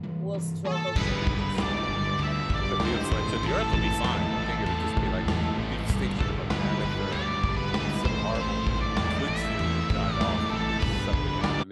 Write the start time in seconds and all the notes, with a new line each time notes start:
0.04 G2 E3
0.35 G2 E3
0.65 G2 E3 A4
0.95 G1 G2 D3 G3 B3 D4 G4 B4, kick, crash
1.27 G1 G2 D3 G3 B3 D4 G4, kick
1.57 D2 G2 D3 G3 B3 D4 G4, snare, crash
1.61 D5
1.87 G1 G2 D3 G3 B3 D4 G4
2.18 D2 G2 D3 G3 B3 D4 G4, crash
2.23 E5
2.49 G1 G2 D3 G3 B3 D4 G4, kick
2.54 D5
2.79 D2 G2 D3 G3 B3 D4 G4, snare, crash
2.85 C5
3.11 A1 A2 E3 A3 C4 E4 A4, kick
3.40 A1 A2 E3 A3 C4 E4 A4, crash
3.46 A4
3.72 A1 A2 E3 A3 C4 E4 A4, kick
4.04 E2 A2 E3 A3 C4 E4 A4, snare, crash
4.35 A1 A2 E3 A3 C4 E4 A4
4.65 E2 A2 E3 A3 C4 E4 A4, crash
4.97 A1 A2 E3 A3 C4 E4 A4, kick
5.26 E2 A2 E3 A3 C4 E4 A4, snare, crash
5.58 A1 A2 E3 A3 C4 E4 A4
5.89 G1 G2 D3 G3 B3 D4 G4, kick, crash
6.19 G1 G2 D3 G3 B3 D4 G4 A4, kick
6.49 D2 G2 D3 G3 B3 D4 G4 B4, snare, crash
6.79 G1 G2 D3 G3 B3 D4 B4
6.84 G4
7.12 D2 G2 D3 G3 B3 D4 G4 D5, crash
7.44 G1 G2 D3 G3 B3 D4 G4, kick
7.56 B4
7.74 D2 G2 D3 G3 B3 D4 G4, snare, crash
8.04 A1 A2 E3 A3 C4 E4 A4 C5, kick
8.35 A1 A2 E3 A3 C4 E4 A4, crash
8.66 A1 A2 E3 A3 C4 E4 A4, kick
8.81 D5
8.97 E2 A2 E3 A3 C4 E4 A4, snare, crash
9.28 A1 A2 E3 A3 C4 E4 A4 E5
9.58 E2 A2 E3 A3 C4 E4 A4, crash
9.89 A1 A2 E3 A3 C4 E4 A4, kick
10.06 snare
10.15 D5
10.20 E2 A2 E3 A3 C4 E4 A4, snare, crash
10.50 A1 A2 E3 A3 C4 E4 A4
10.80 G1 G2 D3 G3 B3 B4, kick, crash
10.84 D4 G4
11.13 G1 G2 D3 G3 B3 D4 G4, kick
11.41 D2 G2 D3 D5, snare, crash
11.45 G3 B3 D4 G4